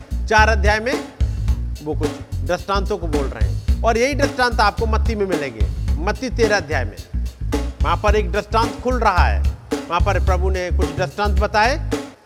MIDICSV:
0, 0, Header, 1, 4, 480
1, 0, Start_track
1, 0, Key_signature, -5, "minor"
1, 0, Tempo, 549451
1, 1296, Time_signature, 4, 2, 24, 8
1, 10611, End_track
2, 0, Start_track
2, 0, Title_t, "Fingered electric bass"
2, 0, Program_c, 0, 33
2, 96, Note_on_c, 0, 34, 80
2, 208, Note_off_c, 0, 34, 0
2, 336, Note_on_c, 0, 37, 93
2, 537, Note_off_c, 0, 37, 0
2, 1052, Note_on_c, 0, 32, 81
2, 1167, Note_off_c, 0, 32, 0
2, 1197, Note_on_c, 0, 32, 92
2, 1294, Note_off_c, 0, 32, 0
2, 1294, Note_on_c, 0, 34, 104
2, 1498, Note_off_c, 0, 34, 0
2, 1681, Note_on_c, 0, 32, 81
2, 1766, Note_off_c, 0, 32, 0
2, 2024, Note_on_c, 0, 29, 81
2, 2135, Note_off_c, 0, 29, 0
2, 2398, Note_on_c, 0, 34, 91
2, 2485, Note_off_c, 0, 34, 0
2, 2637, Note_on_c, 0, 32, 75
2, 2724, Note_off_c, 0, 32, 0
2, 2747, Note_on_c, 0, 34, 91
2, 2857, Note_off_c, 0, 34, 0
2, 2980, Note_on_c, 0, 32, 101
2, 3093, Note_off_c, 0, 32, 0
2, 3218, Note_on_c, 0, 34, 114
2, 3421, Note_off_c, 0, 34, 0
2, 3598, Note_on_c, 0, 32, 78
2, 3686, Note_off_c, 0, 32, 0
2, 3944, Note_on_c, 0, 34, 82
2, 4056, Note_off_c, 0, 34, 0
2, 4177, Note_on_c, 0, 37, 101
2, 4381, Note_off_c, 0, 37, 0
2, 4896, Note_on_c, 0, 32, 97
2, 5011, Note_off_c, 0, 32, 0
2, 5033, Note_on_c, 0, 32, 91
2, 5140, Note_off_c, 0, 32, 0
2, 5140, Note_on_c, 0, 34, 103
2, 5343, Note_off_c, 0, 34, 0
2, 5513, Note_on_c, 0, 32, 90
2, 5603, Note_off_c, 0, 32, 0
2, 5861, Note_on_c, 0, 29, 87
2, 5974, Note_off_c, 0, 29, 0
2, 6233, Note_on_c, 0, 34, 104
2, 6322, Note_off_c, 0, 34, 0
2, 6470, Note_on_c, 0, 32, 88
2, 6560, Note_off_c, 0, 32, 0
2, 6580, Note_on_c, 0, 34, 92
2, 6693, Note_off_c, 0, 34, 0
2, 6821, Note_on_c, 0, 32, 100
2, 6933, Note_off_c, 0, 32, 0
2, 7061, Note_on_c, 0, 34, 104
2, 7262, Note_off_c, 0, 34, 0
2, 7434, Note_on_c, 0, 32, 84
2, 7522, Note_off_c, 0, 32, 0
2, 7774, Note_on_c, 0, 34, 80
2, 7888, Note_off_c, 0, 34, 0
2, 8020, Note_on_c, 0, 37, 81
2, 8221, Note_off_c, 0, 37, 0
2, 8737, Note_on_c, 0, 32, 108
2, 8849, Note_off_c, 0, 32, 0
2, 8870, Note_on_c, 0, 36, 86
2, 8958, Note_off_c, 0, 36, 0
2, 8974, Note_on_c, 0, 37, 104
2, 9176, Note_off_c, 0, 37, 0
2, 9348, Note_on_c, 0, 37, 85
2, 9437, Note_off_c, 0, 37, 0
2, 9586, Note_on_c, 0, 49, 98
2, 9675, Note_off_c, 0, 49, 0
2, 9824, Note_on_c, 0, 37, 73
2, 9914, Note_off_c, 0, 37, 0
2, 10174, Note_on_c, 0, 32, 92
2, 10375, Note_off_c, 0, 32, 0
2, 10611, End_track
3, 0, Start_track
3, 0, Title_t, "Muted fingered electric bass strokes"
3, 1923, Note_on_c, 9, 29, 45
3, 2010, Note_off_c, 9, 29, 0
3, 2263, Note_on_c, 9, 29, 47
3, 2351, Note_off_c, 9, 29, 0
3, 3845, Note_on_c, 9, 29, 47
3, 3932, Note_off_c, 9, 29, 0
3, 5757, Note_on_c, 9, 29, 50
3, 5845, Note_off_c, 9, 29, 0
3, 6100, Note_on_c, 9, 29, 46
3, 6188, Note_off_c, 9, 29, 0
3, 7673, Note_on_c, 9, 29, 53
3, 7760, Note_off_c, 9, 29, 0
3, 9460, Note_on_c, 9, 29, 46
3, 9547, Note_off_c, 9, 29, 0
3, 10069, Note_on_c, 9, 29, 48
3, 10157, Note_off_c, 9, 29, 0
3, 10611, End_track
4, 0, Start_track
4, 0, Title_t, "Drums"
4, 94, Note_on_c, 9, 42, 65
4, 181, Note_off_c, 9, 42, 0
4, 327, Note_on_c, 9, 42, 89
4, 335, Note_on_c, 9, 36, 87
4, 414, Note_off_c, 9, 42, 0
4, 422, Note_off_c, 9, 36, 0
4, 568, Note_on_c, 9, 42, 72
4, 573, Note_on_c, 9, 36, 91
4, 655, Note_off_c, 9, 42, 0
4, 660, Note_off_c, 9, 36, 0
4, 804, Note_on_c, 9, 42, 93
4, 812, Note_on_c, 9, 38, 118
4, 812, Note_on_c, 9, 39, 96
4, 892, Note_off_c, 9, 42, 0
4, 900, Note_off_c, 9, 38, 0
4, 900, Note_off_c, 9, 39, 0
4, 1053, Note_on_c, 9, 36, 99
4, 1054, Note_on_c, 9, 46, 70
4, 1140, Note_off_c, 9, 36, 0
4, 1141, Note_off_c, 9, 46, 0
4, 1294, Note_on_c, 9, 36, 92
4, 1295, Note_on_c, 9, 42, 93
4, 1381, Note_off_c, 9, 36, 0
4, 1382, Note_off_c, 9, 42, 0
4, 1533, Note_on_c, 9, 42, 84
4, 1621, Note_off_c, 9, 42, 0
4, 1779, Note_on_c, 9, 42, 89
4, 1784, Note_on_c, 9, 38, 95
4, 1784, Note_on_c, 9, 39, 84
4, 1866, Note_off_c, 9, 42, 0
4, 1871, Note_off_c, 9, 38, 0
4, 1871, Note_off_c, 9, 39, 0
4, 2026, Note_on_c, 9, 42, 61
4, 2113, Note_off_c, 9, 42, 0
4, 2153, Note_on_c, 9, 42, 56
4, 2241, Note_off_c, 9, 42, 0
4, 2257, Note_on_c, 9, 42, 81
4, 2344, Note_off_c, 9, 42, 0
4, 2496, Note_on_c, 9, 42, 65
4, 2583, Note_off_c, 9, 42, 0
4, 2734, Note_on_c, 9, 42, 97
4, 2742, Note_on_c, 9, 38, 119
4, 2742, Note_on_c, 9, 39, 94
4, 2821, Note_off_c, 9, 42, 0
4, 2829, Note_off_c, 9, 38, 0
4, 2829, Note_off_c, 9, 39, 0
4, 2979, Note_on_c, 9, 36, 95
4, 2985, Note_on_c, 9, 46, 66
4, 3067, Note_off_c, 9, 36, 0
4, 3073, Note_off_c, 9, 46, 0
4, 3217, Note_on_c, 9, 36, 105
4, 3220, Note_on_c, 9, 42, 85
4, 3305, Note_off_c, 9, 36, 0
4, 3307, Note_off_c, 9, 42, 0
4, 3458, Note_on_c, 9, 42, 82
4, 3545, Note_off_c, 9, 42, 0
4, 3691, Note_on_c, 9, 42, 88
4, 3696, Note_on_c, 9, 38, 100
4, 3696, Note_on_c, 9, 39, 93
4, 3778, Note_off_c, 9, 42, 0
4, 3783, Note_off_c, 9, 38, 0
4, 3783, Note_off_c, 9, 39, 0
4, 3944, Note_on_c, 9, 42, 64
4, 4031, Note_off_c, 9, 42, 0
4, 4070, Note_on_c, 9, 42, 59
4, 4158, Note_off_c, 9, 42, 0
4, 4167, Note_on_c, 9, 42, 87
4, 4179, Note_on_c, 9, 36, 86
4, 4255, Note_off_c, 9, 42, 0
4, 4266, Note_off_c, 9, 36, 0
4, 4414, Note_on_c, 9, 42, 73
4, 4419, Note_on_c, 9, 36, 100
4, 4502, Note_off_c, 9, 42, 0
4, 4506, Note_off_c, 9, 36, 0
4, 4648, Note_on_c, 9, 42, 96
4, 4657, Note_on_c, 9, 38, 113
4, 4657, Note_on_c, 9, 39, 104
4, 4736, Note_off_c, 9, 42, 0
4, 4744, Note_off_c, 9, 38, 0
4, 4744, Note_off_c, 9, 39, 0
4, 4896, Note_on_c, 9, 36, 95
4, 4898, Note_on_c, 9, 46, 74
4, 4983, Note_off_c, 9, 36, 0
4, 4985, Note_off_c, 9, 46, 0
4, 5137, Note_on_c, 9, 36, 104
4, 5137, Note_on_c, 9, 42, 87
4, 5224, Note_off_c, 9, 36, 0
4, 5224, Note_off_c, 9, 42, 0
4, 5373, Note_on_c, 9, 42, 87
4, 5460, Note_off_c, 9, 42, 0
4, 5617, Note_on_c, 9, 42, 85
4, 5622, Note_on_c, 9, 38, 103
4, 5622, Note_on_c, 9, 39, 89
4, 5704, Note_off_c, 9, 42, 0
4, 5709, Note_off_c, 9, 38, 0
4, 5709, Note_off_c, 9, 39, 0
4, 5866, Note_on_c, 9, 42, 72
4, 5953, Note_off_c, 9, 42, 0
4, 6090, Note_on_c, 9, 42, 83
4, 6178, Note_off_c, 9, 42, 0
4, 6340, Note_on_c, 9, 42, 74
4, 6427, Note_off_c, 9, 42, 0
4, 6573, Note_on_c, 9, 42, 105
4, 6581, Note_on_c, 9, 38, 112
4, 6581, Note_on_c, 9, 39, 102
4, 6660, Note_off_c, 9, 42, 0
4, 6668, Note_off_c, 9, 38, 0
4, 6668, Note_off_c, 9, 39, 0
4, 6818, Note_on_c, 9, 36, 94
4, 6820, Note_on_c, 9, 46, 75
4, 6905, Note_off_c, 9, 36, 0
4, 6907, Note_off_c, 9, 46, 0
4, 7057, Note_on_c, 9, 42, 91
4, 7058, Note_on_c, 9, 36, 97
4, 7145, Note_off_c, 9, 36, 0
4, 7145, Note_off_c, 9, 42, 0
4, 7292, Note_on_c, 9, 42, 86
4, 7380, Note_off_c, 9, 42, 0
4, 7537, Note_on_c, 9, 42, 91
4, 7541, Note_on_c, 9, 38, 104
4, 7541, Note_on_c, 9, 39, 99
4, 7624, Note_off_c, 9, 42, 0
4, 7629, Note_off_c, 9, 38, 0
4, 7629, Note_off_c, 9, 39, 0
4, 7787, Note_on_c, 9, 42, 67
4, 7874, Note_off_c, 9, 42, 0
4, 7906, Note_on_c, 9, 42, 54
4, 7993, Note_off_c, 9, 42, 0
4, 8004, Note_on_c, 9, 42, 86
4, 8018, Note_on_c, 9, 36, 101
4, 8092, Note_off_c, 9, 42, 0
4, 8105, Note_off_c, 9, 36, 0
4, 8247, Note_on_c, 9, 42, 75
4, 8255, Note_on_c, 9, 36, 83
4, 8334, Note_off_c, 9, 42, 0
4, 8343, Note_off_c, 9, 36, 0
4, 8484, Note_on_c, 9, 42, 88
4, 8492, Note_on_c, 9, 38, 126
4, 8492, Note_on_c, 9, 39, 101
4, 8571, Note_off_c, 9, 42, 0
4, 8579, Note_off_c, 9, 38, 0
4, 8579, Note_off_c, 9, 39, 0
4, 8735, Note_on_c, 9, 36, 92
4, 8737, Note_on_c, 9, 46, 71
4, 8822, Note_off_c, 9, 36, 0
4, 8824, Note_off_c, 9, 46, 0
4, 8973, Note_on_c, 9, 36, 100
4, 8975, Note_on_c, 9, 42, 89
4, 9061, Note_off_c, 9, 36, 0
4, 9063, Note_off_c, 9, 42, 0
4, 9211, Note_on_c, 9, 42, 75
4, 9299, Note_off_c, 9, 42, 0
4, 9452, Note_on_c, 9, 42, 88
4, 9456, Note_on_c, 9, 38, 106
4, 9456, Note_on_c, 9, 39, 90
4, 9539, Note_off_c, 9, 42, 0
4, 9544, Note_off_c, 9, 38, 0
4, 9544, Note_off_c, 9, 39, 0
4, 9585, Note_on_c, 9, 42, 37
4, 9673, Note_off_c, 9, 42, 0
4, 9700, Note_on_c, 9, 42, 60
4, 9787, Note_off_c, 9, 42, 0
4, 9828, Note_on_c, 9, 42, 61
4, 9916, Note_off_c, 9, 42, 0
4, 9928, Note_on_c, 9, 42, 81
4, 9936, Note_on_c, 9, 36, 88
4, 10015, Note_off_c, 9, 42, 0
4, 10023, Note_off_c, 9, 36, 0
4, 10168, Note_on_c, 9, 42, 75
4, 10255, Note_off_c, 9, 42, 0
4, 10410, Note_on_c, 9, 42, 91
4, 10418, Note_on_c, 9, 38, 117
4, 10418, Note_on_c, 9, 39, 100
4, 10497, Note_off_c, 9, 42, 0
4, 10505, Note_off_c, 9, 38, 0
4, 10505, Note_off_c, 9, 39, 0
4, 10611, End_track
0, 0, End_of_file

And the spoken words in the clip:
चार अध्याय में वो कुछ दृष्टांतों को बोल रहे हैं। और यही दृष्टांत आपको मत्ती में मिलेंगे। मत्ती तेरह अध्याय में। वहाँ पर एक दृष्टांत खुल रहा है। वहाँ पर प्रभु ने कुछ दृष्टांत बताए।